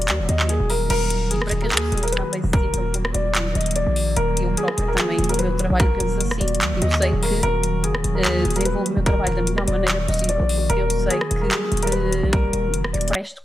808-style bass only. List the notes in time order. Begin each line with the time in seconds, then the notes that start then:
0.08 D#2
0.19 D#1
0.29 D#2
0.60 D#1
0.90 D#1
1.31 F#1
1.42 D#1
1.51 D#1
1.72 D#2
1.92 D#1
2.44 D#1
2.64 F#1
2.74 D#1
3.14 D#1
3.55 D#1
3.87 A#1
4.17 D#1
4.78 D#1
5.18 D#1
5.70 A#1
5.91 D1
6.00 D#1
6.21 F#1
6.31 D#1
6.41 D#1
6.61 D#2
6.72 D#1
6.82 D#2
7.13 D#1
7.43 D#1
7.84 F#1
7.95 D#1
8.04 D#1
8.25 D#2
8.45 D#1
8.97 D#1
9.17 F#1
9.27 D#1
9.68 D#1
10.08 D#1
10.40 A#1
10.70 D#1
11.31 D#1
11.72 D#1
12.23 A#1
12.44 D1
12.53 D#1
12.74 F#1
12.84 D#1
12.94 D#1